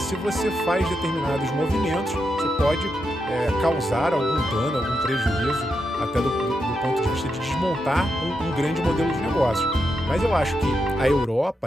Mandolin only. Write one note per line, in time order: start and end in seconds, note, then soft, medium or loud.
0.27 0.36 G4 medium
0.36 0.78 A4 medium
0.82 0.90 C5 medium
0.91 0.98 C5 medium
0.99 1.14 C5 medium
1.16 1.25 B4 medium
1.26 1.37 A4 medium
1.37 1.60 G4 medium
1.60 1.69 A4 medium
1.70 1.82 B4 medium
1.84 2.06 G4 medium
2.06 2.15 A4 medium
2.16 2.37 B4 medium
2.38 2.57 E5 medium
2.60 2.93 C5 medium
2.94 3.03 B4 medium
3.04 3.15 A4 medium
3.16 3.39 G4 medium
3.38 3.48 A4 medium
3.48 3.61 B4 medium
3.59 3.81 G4 medium
3.82 3.92 A4 medium
3.92 3.97 B4 medium
3.99 4.03 B4 medium
4.05 4.17 B4 medium
4.17 4.38 E5 medium
4.36 4.47 C5 medium
4.48 4.72 D5 medium
4.69 4.80 E5 medium
4.82 5.05 E5 medium
5.05 5.25 G5 medium
5.26 5.38 F5 medium
5.39 5.61 E5 medium
5.61 5.72 F5 medium
5.73 6.14 D5 medium
6.17 6.49 D5 medium
6.51 6.61 B4 medium
6.62 6.73 A4 medium
6.74 6.94 G4 medium
6.98 7.06 A4 medium
7.06 7.17 B4 medium
7.40 7.50 C5 medium
7.52 7.73 B4 medium
7.76 7.95 A4 medium
7.95 8.29 C5 medium
8.30 8.39 B4 medium
8.40 8.51 A4 medium
8.53 8.73 G4 medium
8.74 8.83 A4 medium
8.84 8.96 B4 medium
8.96 9.17 G4 medium
9.18 9.28 A4 medium
9.28 9.50 B4 medium
9.52 9.72 E5 medium
9.74 10.05 C5 medium
10.07 10.17 B4 medium
10.18 10.29 A4 medium
10.30 10.50 G4 medium
10.52 10.61 A4 medium
10.62 10.73 B4 medium
10.74 10.95 G4 medium
10.97 11.06 A4 medium
11.06 11.24 B4 medium